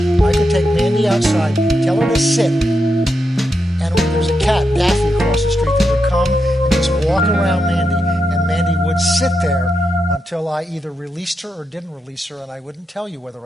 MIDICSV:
0, 0, Header, 1, 5, 480
1, 0, Start_track
1, 0, Key_signature, -4, "minor"
1, 0, Tempo, 455581
1, 1791, Time_signature, 4, 2, 24, 8
1, 12625, End_track
2, 0, Start_track
2, 0, Title_t, "Tonewheel organ"
2, 0, Program_c, 0, 16
2, 0, Note_on_c, 0, 65, 90
2, 213, Note_off_c, 0, 65, 0
2, 218, Note_on_c, 0, 68, 97
2, 676, Note_off_c, 0, 68, 0
2, 689, Note_on_c, 0, 68, 101
2, 1130, Note_off_c, 0, 68, 0
2, 1169, Note_on_c, 0, 65, 73
2, 1321, Note_off_c, 0, 65, 0
2, 1326, Note_on_c, 0, 63, 71
2, 1470, Note_off_c, 0, 63, 0
2, 1660, Note_on_c, 0, 64, 84
2, 3201, Note_off_c, 0, 64, 0
2, 4156, Note_on_c, 0, 69, 60
2, 4198, Note_off_c, 0, 69, 0
2, 4200, Note_on_c, 0, 70, 77
2, 4643, Note_on_c, 0, 67, 55
2, 4651, Note_off_c, 0, 70, 0
2, 4677, Note_off_c, 0, 67, 0
2, 4685, Note_on_c, 0, 68, 78
2, 5012, Note_on_c, 0, 65, 76
2, 5015, Note_off_c, 0, 68, 0
2, 5148, Note_off_c, 0, 65, 0
2, 5169, Note_on_c, 0, 68, 77
2, 5465, Note_off_c, 0, 68, 0
2, 5496, Note_on_c, 0, 70, 81
2, 5935, Note_off_c, 0, 70, 0
2, 5972, Note_on_c, 0, 73, 115
2, 6412, Note_off_c, 0, 73, 0
2, 6466, Note_on_c, 0, 72, 83
2, 7370, Note_off_c, 0, 72, 0
2, 7565, Note_on_c, 0, 77, 72
2, 10712, Note_off_c, 0, 77, 0
2, 12625, End_track
3, 0, Start_track
3, 0, Title_t, "Hollow-body jazz guitar"
3, 0, Program_c, 1, 26
3, 1309, Note_on_c, 1, 53, 44
3, 1315, Note_on_c, 1, 56, 51
3, 1321, Note_on_c, 1, 61, 49
3, 1604, Note_off_c, 1, 53, 0
3, 1607, Note_off_c, 1, 56, 0
3, 1610, Note_off_c, 1, 61, 0
3, 2116, Note_on_c, 1, 52, 63
3, 2124, Note_on_c, 1, 58, 66
3, 2132, Note_on_c, 1, 61, 68
3, 2255, Note_off_c, 1, 52, 0
3, 2259, Note_off_c, 1, 58, 0
3, 2263, Note_off_c, 1, 61, 0
3, 4186, Note_on_c, 1, 53, 59
3, 4196, Note_on_c, 1, 58, 61
3, 4200, Note_on_c, 1, 63, 56
3, 4483, Note_off_c, 1, 53, 0
3, 4488, Note_off_c, 1, 58, 0
3, 4490, Note_off_c, 1, 63, 0
3, 5475, Note_on_c, 1, 53, 66
3, 5484, Note_on_c, 1, 58, 68
3, 5488, Note_on_c, 1, 61, 66
3, 5615, Note_off_c, 1, 53, 0
3, 5619, Note_off_c, 1, 58, 0
3, 5621, Note_off_c, 1, 61, 0
3, 7068, Note_on_c, 1, 52, 54
3, 7075, Note_on_c, 1, 58, 57
3, 7080, Note_on_c, 1, 61, 62
3, 7364, Note_off_c, 1, 52, 0
3, 7368, Note_off_c, 1, 58, 0
3, 7370, Note_off_c, 1, 61, 0
3, 7464, Note_on_c, 1, 51, 45
3, 7613, Note_on_c, 1, 56, 57
3, 7731, Note_on_c, 1, 60, 58
3, 10654, Note_off_c, 1, 51, 0
3, 10803, Note_off_c, 1, 56, 0
3, 10920, Note_off_c, 1, 60, 0
3, 12625, End_track
4, 0, Start_track
4, 0, Title_t, "Tonewheel organ"
4, 0, Program_c, 2, 16
4, 0, Note_on_c, 2, 41, 82
4, 336, Note_off_c, 2, 41, 0
4, 350, Note_on_c, 2, 39, 95
4, 816, Note_off_c, 2, 39, 0
4, 832, Note_on_c, 2, 46, 83
4, 1297, Note_off_c, 2, 46, 0
4, 1314, Note_on_c, 2, 44, 94
4, 1778, Note_off_c, 2, 44, 0
4, 1793, Note_on_c, 2, 48, 76
4, 2096, Note_off_c, 2, 48, 0
4, 2114, Note_on_c, 2, 48, 44
4, 2192, Note_off_c, 2, 48, 0
4, 2270, Note_on_c, 2, 49, 98
4, 2736, Note_off_c, 2, 49, 0
4, 2751, Note_on_c, 2, 46, 80
4, 3217, Note_off_c, 2, 46, 0
4, 3229, Note_on_c, 2, 48, 81
4, 3696, Note_off_c, 2, 48, 0
4, 3708, Note_on_c, 2, 41, 74
4, 4175, Note_off_c, 2, 41, 0
4, 4184, Note_on_c, 2, 39, 88
4, 4654, Note_off_c, 2, 39, 0
4, 4668, Note_on_c, 2, 36, 76
4, 5136, Note_off_c, 2, 36, 0
4, 5147, Note_on_c, 2, 32, 87
4, 5615, Note_off_c, 2, 32, 0
4, 5629, Note_on_c, 2, 31, 74
4, 6096, Note_off_c, 2, 31, 0
4, 6106, Note_on_c, 2, 34, 91
4, 6575, Note_off_c, 2, 34, 0
4, 6593, Note_on_c, 2, 36, 75
4, 7058, Note_off_c, 2, 36, 0
4, 7071, Note_on_c, 2, 37, 80
4, 7537, Note_off_c, 2, 37, 0
4, 7547, Note_on_c, 2, 41, 72
4, 10694, Note_off_c, 2, 41, 0
4, 12625, End_track
5, 0, Start_track
5, 0, Title_t, "Drums"
5, 199, Note_on_c, 9, 36, 43
5, 305, Note_off_c, 9, 36, 0
5, 352, Note_on_c, 9, 44, 55
5, 352, Note_on_c, 9, 51, 68
5, 353, Note_on_c, 9, 36, 24
5, 457, Note_off_c, 9, 44, 0
5, 457, Note_off_c, 9, 51, 0
5, 459, Note_off_c, 9, 36, 0
5, 831, Note_on_c, 9, 51, 53
5, 833, Note_on_c, 9, 36, 18
5, 936, Note_off_c, 9, 51, 0
5, 938, Note_off_c, 9, 36, 0
5, 1158, Note_on_c, 9, 38, 41
5, 1263, Note_off_c, 9, 38, 0
5, 1312, Note_on_c, 9, 44, 45
5, 1312, Note_on_c, 9, 51, 65
5, 1313, Note_on_c, 9, 36, 20
5, 1418, Note_off_c, 9, 36, 0
5, 1418, Note_off_c, 9, 44, 0
5, 1418, Note_off_c, 9, 51, 0
5, 1638, Note_on_c, 9, 51, 42
5, 1743, Note_off_c, 9, 51, 0
5, 1790, Note_on_c, 9, 51, 58
5, 1792, Note_on_c, 9, 36, 24
5, 1896, Note_off_c, 9, 51, 0
5, 1898, Note_off_c, 9, 36, 0
5, 2265, Note_on_c, 9, 44, 58
5, 2265, Note_on_c, 9, 51, 68
5, 2271, Note_on_c, 9, 36, 23
5, 2370, Note_off_c, 9, 44, 0
5, 2370, Note_off_c, 9, 51, 0
5, 2376, Note_off_c, 9, 36, 0
5, 2751, Note_on_c, 9, 36, 23
5, 2752, Note_on_c, 9, 51, 50
5, 2857, Note_off_c, 9, 36, 0
5, 2857, Note_off_c, 9, 51, 0
5, 3229, Note_on_c, 9, 44, 66
5, 3229, Note_on_c, 9, 51, 64
5, 3230, Note_on_c, 9, 36, 22
5, 3334, Note_off_c, 9, 44, 0
5, 3334, Note_off_c, 9, 51, 0
5, 3336, Note_off_c, 9, 36, 0
5, 3556, Note_on_c, 9, 38, 46
5, 3662, Note_off_c, 9, 38, 0
5, 3710, Note_on_c, 9, 36, 16
5, 3710, Note_on_c, 9, 51, 51
5, 3815, Note_off_c, 9, 36, 0
5, 3816, Note_off_c, 9, 51, 0
5, 4184, Note_on_c, 9, 44, 55
5, 4184, Note_on_c, 9, 51, 65
5, 4186, Note_on_c, 9, 38, 64
5, 4188, Note_on_c, 9, 36, 18
5, 4289, Note_off_c, 9, 44, 0
5, 4289, Note_off_c, 9, 51, 0
5, 4291, Note_off_c, 9, 38, 0
5, 4294, Note_off_c, 9, 36, 0
5, 4512, Note_on_c, 9, 51, 36
5, 4618, Note_off_c, 9, 51, 0
5, 4667, Note_on_c, 9, 51, 46
5, 4668, Note_on_c, 9, 36, 16
5, 4772, Note_off_c, 9, 51, 0
5, 4774, Note_off_c, 9, 36, 0
5, 5145, Note_on_c, 9, 44, 51
5, 5145, Note_on_c, 9, 51, 61
5, 5147, Note_on_c, 9, 38, 70
5, 5149, Note_on_c, 9, 36, 24
5, 5250, Note_off_c, 9, 44, 0
5, 5250, Note_off_c, 9, 51, 0
5, 5252, Note_off_c, 9, 38, 0
5, 5254, Note_off_c, 9, 36, 0
5, 5476, Note_on_c, 9, 51, 39
5, 5582, Note_off_c, 9, 51, 0
5, 5625, Note_on_c, 9, 51, 48
5, 5629, Note_on_c, 9, 36, 16
5, 5730, Note_off_c, 9, 51, 0
5, 5735, Note_off_c, 9, 36, 0
5, 6109, Note_on_c, 9, 44, 42
5, 6109, Note_on_c, 9, 51, 58
5, 6111, Note_on_c, 9, 36, 21
5, 6112, Note_on_c, 9, 38, 65
5, 6215, Note_off_c, 9, 44, 0
5, 6215, Note_off_c, 9, 51, 0
5, 6217, Note_off_c, 9, 36, 0
5, 6217, Note_off_c, 9, 38, 0
5, 6590, Note_on_c, 9, 51, 47
5, 6593, Note_on_c, 9, 36, 18
5, 6695, Note_off_c, 9, 51, 0
5, 6698, Note_off_c, 9, 36, 0
5, 7073, Note_on_c, 9, 36, 20
5, 7075, Note_on_c, 9, 44, 58
5, 7075, Note_on_c, 9, 51, 58
5, 7077, Note_on_c, 9, 38, 64
5, 7178, Note_off_c, 9, 36, 0
5, 7180, Note_off_c, 9, 44, 0
5, 7180, Note_off_c, 9, 51, 0
5, 7182, Note_off_c, 9, 38, 0
5, 7397, Note_on_c, 9, 51, 39
5, 7502, Note_off_c, 9, 51, 0
5, 12625, End_track
0, 0, End_of_file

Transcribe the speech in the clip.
I could take Mandy outside, tell her to sit, and there's a cat, Daffy, across the street that would come and just walk around Mandy, and Mandy would sit there until I either released her or didn't release her, and I wouldn't tell you whether